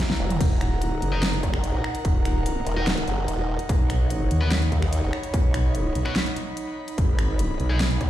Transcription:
Already playing: E4 C#5 F#5 A#5
0.10 snare
0.20 E1
0.30 closed hi-hat, mid tom
0.41 D#1 D#4, kick, closed hi-hat, crash
0.61 finger snap, closed hi-hat
0.71 A#4
0.82 D1, closed hi-hat
1.02 F#1, closed hi-hat
1.12 D#4 A#4 D#5
1.23 snare, closed hi-hat
1.33 closed hi-hat
1.43 F#1, kick, closed hi-hat
1.54 finger snap
1.64 closed hi-hat
1.74 A#1
1.84 finger snap
1.95 closed hi-hat
2.05 D#1, kick, closed hi-hat
2.25 finger snap, closed hi-hat
2.46 closed hi-hat
2.67 D#1, closed hi-hat
2.77 D#4 A#4 D#5
2.87 snare, closed hi-hat
2.97 closed hi-hat
3.08 F#1, closed hi-hat
3.28 D#1, closed hi-hat
3.59 closed hi-hat
3.69 B1, kick, closed hi-hat
3.77 C#5
3.90 finger snap, closed hi-hat
4.10 closed hi-hat
4.31 D#2, closed hi-hat
4.41 B3 F#4 B4
4.51 snare, closed hi-hat
4.62 B5, closed hi-hat
4.72 D#2, kick, closed hi-hat
4.82 finger snap
4.93 closed hi-hat
5.03 F#1
5.13 finger snap
5.23 closed hi-hat
5.34 B1, kick, closed hi-hat
5.54 finger snap, closed hi-hat
5.75 closed hi-hat
5.95 B1, closed hi-hat
6.05 B3 F#4 B4, finger snap
6.16 snare, closed hi-hat
6.26 closed hi-hat
6.36 closed hi-hat
6.57 closed hi-hat
6.88 closed hi-hat
6.98 G#1, kick, closed hi-hat
7.18 G#5, finger snap, closed hi-hat
7.36 B4, closed hi-hat
7.60 B1, closed hi-hat
7.70 G#3 D#4 G#4
7.80 snare, closed hi-hat
7.91 closed hi-hat
8.01 B1, kick, closed hi-hat

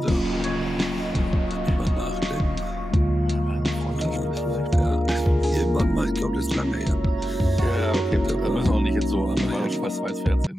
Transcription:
Already playing: C#3 B3
0.06 D#1 F#3 A#3 C#4 D#5 F5 C#6, kick, closed hi-hat, crash, downlifter
0.11 F4
0.44 C#5, closed hi-hat
0.80 snare, closed hi-hat
1.15 D#1, kick, closed hi-hat
1.33 kick
1.51 C#1, closed hi-hat
1.68 D#1, kick
1.87 kick, closed hi-hat
2.23 snare, closed hi-hat
2.40 D#1, kick
2.58 closed hi-hat
2.92 D2 D3 G#3 A#3 G#4 A#4 A#5, kick, closed hi-hat
2.96 F4
3.29 closed hi-hat
3.65 snare, closed hi-hat
4.01 D#5, closed hi-hat
4.37 D5, closed hi-hat
4.72 D2 A#3 F4 F5, kick, closed hi-hat
4.91 D4 G#4
5.09 F4 A#4 G#5, snare, closed hi-hat
5.26 D2 F4 A#4, kick
5.43 D4 G#4 G#5, open hi-hat
5.62 A#3 F4
5.78 F#1 G#3 A#3 C#4 F#4 A#4 C#5 E5, kick, closed hi-hat
5.83 E4
6.16 closed hi-hat
6.33 C#2
6.51 snare, closed hi-hat
6.87 F#1, kick, closed hi-hat
7.05 kick
7.22 closed hi-hat
7.40 F#2, kick
7.58 F#4, kick, closed hi-hat
7.77 D#4 G#4
7.81 A#4
7.94 C#4 F#4, snare, closed hi-hat
8.12 F#1 A#3 E4, kick
8.29 closed hi-hat
8.48 E1 G#3 C#4
8.64 B1 F#3 A#3 C#4 A#4 D#5, kick, closed hi-hat
8.68 D#4
9.01 closed hi-hat
9.37 snare, closed hi-hat
9.73 closed hi-hat
10.08 closed hi-hat
10.26 B1, kick

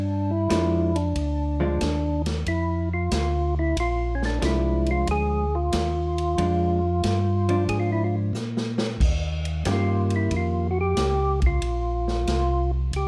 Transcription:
Already playing: G2 D4
0.31 E4
0.50 F2 F3 G#3 D4, kick, snare, hi-hat pedal, ride
0.95 D4, ride
1.15 D2, kick, ride
1.60 F3 G#3 D4
1.81 D#2, kick, snare, hi-hat pedal, ride
2.26 snare, ride
2.46 F2 E4, kick, ride
2.94 F4
3.11 D2 F4, kick, snare, hi-hat pedal, ride
3.59 E4
3.77 A#1 F4, kick, ride
4.15 C#4
4.22 D4, snare
4.40 C2 F3 G#3 D4, kick, snare, hi-hat pedal, ride
4.45 E4
4.86 ride
4.91 F4
5.07 D2 G#4, kick, ride
5.55 F4
5.72 D#2, kick, snare, hi-hat pedal, ride
6.18 ride
6.38 F2 F3 G#3 D4, kick, ride
7.03 G2, kick, snare, hi-hat pedal, ride
7.49 F3 D4, ride
7.69 G#2 G#4, kick, ride
7.80 F4
7.92 E4
8.04 F4
8.33 A#2, snare, hi-hat pedal
8.57 snare
8.78 snare
9.00 D#2, kick, crash
9.45 ride
9.65 G2 D#3 A#3 C#4 G4, kick, snare, hi-hat pedal, ride
9.71 F4
10.10 ride
10.16 E4
10.31 F2, kick, ride
10.37 F4
10.71 F#4
10.81 G4
10.97 C#2, kick, snare, hi-hat pedal, ride
11.42 kick, ride
11.46 F4
11.62 A#1, kick, ride
12.08 snare
12.27 C2, kick, snare, hi-hat pedal, ride
12.93 C#2 G4, kick, ride

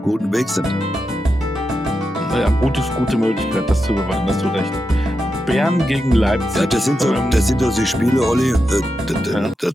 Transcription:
Already playing: F#3 A3 D4 E4 F#4
0.03 A2
0.19 F#3 A3 C#4
0.34 F#4
0.49 A4
0.64 G2 E3 B3 D4 B4, pandeiro, tamborim, shaker, surdo
0.81 C5, pandeiro, shaker
0.94 D5, pandeiro, tamborim, shaker, surdo
1.08 E3 B3 D4 B4, pandeiro, shaker
1.25 D3 E3 B3 D4, pandeiro, tamborim, shaker, surdo
1.41 A4, pandeiro, shaker
1.55 G4, pandeiro
1.69 E3 B3 D4 A4, pandeiro, tamborim, shaker, surdo
1.84 G2 G4, pandeiro, tamborim, shaker, surdo
2.01 F#4, pandeiro, shaker
2.15 E3 B3 D4 E4, pandeiro, tamborim
2.30 G4, pandeiro, shaker, surdo
2.46 D3 B4, pandeiro, shaker, surdo
2.63 E3 B3 D4, pandeiro, tamborim, shaker
2.75 G4, pandeiro, tamborim, surdo
2.89 A4, pandeiro, shaker, surdo
3.08 D3 A3 C4 F4, pandeiro, tamborim, shaker, surdo
3.23 B4, pandeiro, shaker
3.36 A3 C4 F4 C5, pandeiro, tamborim, surdo
3.51 D5, pandeiro, shaker
3.68 A2 A3 C4 F4, pandeiro, tamborim, shaker, surdo
3.83 B4, pandeiro, shaker
3.97 A4, pandeiro
4.11 F3 B3 D4 G4, pandeiro, tamborim, shaker, surdo
4.28 G2 A4, pandeiro, tamborim, shaker, surdo
4.43 G4, pandeiro, shaker
4.57 F3 B3 D4 B4, pandeiro, tamborim
4.72 A4, pandeiro, shaker, surdo
4.89 D3 F3 B3 D4 B4, pandeiro, shaker, surdo
5.05 F3 B3 D4, pandeiro, tamborim, shaker
5.18 G4, pandeiro, tamborim, shaker
5.32 A4, pandeiro, shaker, surdo
5.50 C3 G3 B3 E4 B4, pandeiro, tamborim, shaker, surdo
5.65 C5, pandeiro, shaker
5.79 D5, pandeiro, tamborim, surdo
5.94 B4, pandeiro, shaker
6.10 G2 G3 B3 E4, pandeiro, tamborim, shaker, surdo
6.26 A4, pandeiro, shaker
6.40 G4, pandeiro, shaker
6.53 G3 B3 E4 A4, pandeiro, tamborim, shaker, surdo
6.70 C3 G4, pandeiro, tamborim, shaker, surdo
6.87 F#4, pandeiro, shaker
7.01 G3 B3 E4, pandeiro, tamborim
7.15 G4, pandeiro, shaker, surdo
7.32 G2 B4, pandeiro, shaker, surdo
7.47 G3 B3 E4, pandeiro, tamborim, shaker
7.61 G4, pandeiro, tamborim
7.76 A#4, pandeiro, shaker, surdo
7.93 F#2 E3 A#3 C#4, pandeiro, tamborim, shaker, surdo
8.08 B4, pandeiro, shaker
8.22 C#5, pandeiro, tamborim, surdo
8.36 D#5, pandeiro, shaker
8.53 C#3 E3 A#3 C#4, pandeiro, tamborim, shaker, surdo
8.68 B4, pandeiro, shaker
8.82 A#4, pandeiro, shaker
8.98 E3 A#3 C#4, pandeiro, tamborim, shaker, surdo
9.13 F#2 A#4, pandeiro, tamborim, shaker, surdo
9.31 E3 A#3 C#4, pandeiro, shaker
9.45 E3 A#3 C#4, pandeiro, tamborim

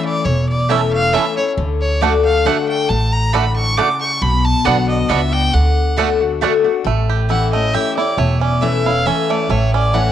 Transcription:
Already playing: E3 A3 C#4 E4
0.05 D5
0.25 E1 E2 C#5
0.49 D5
0.69 E3 A3 C#4 E4 C#5 E5 A5
0.93 F5
1.13 E3 A3 C#4 E4 C#5 E5 A5
1.36 C#4 E4 C#5
1.57 D2 D3
1.81 C#5
2.01 D3 A3 D4 F#4 D5 F#5
2.25 F5
2.45 D3 A3 D4 F#4 D5 F#5
2.68 G5
2.89 A1 A2 A5
3.12 A#5
3.32 D3 A3 D4 F#4 D5 F#5 B5
3.56 C#6
3.77 C#3 A3 D4 F#4 D5 F#5 D6
4.01 C#6
4.22 B1 B2 B5
4.44 A5
4.65 B1 D3 B3 D4 F#4 D5 F#5
4.89 D#5
5.09 C#2 B3 D4 F#4 D5 E5 F#5
5.33 G5
5.53 D2 D3 F#5
5.97 D3 A3 D4 F#4 D5 F#5
6.21 D4 F#4
6.41 D3 A3 D4 F#4 D5 F#5
6.64 D4 F#4
6.84 A1 A2 A3
7.09 G4
7.29 E3 A3 C#4 E4 F#5
7.53 A3 C#4 E4 D#5
7.74 E3 A3 C#4 E4 G4 E5
7.96 C#4 E4 D5
8.17 E1 E2 A3 C#5
8.41 C#4 D5
8.61 E3 A3 C#4 E4 E5
8.84 C#4 E4 F5
9.06 E3 A3 C#4 E4 E5
9.30 A3 D5
9.49 A1 A2 A3 C#5
9.73 C#4 D5
9.93 E3 A3 C#4 E4 F#5

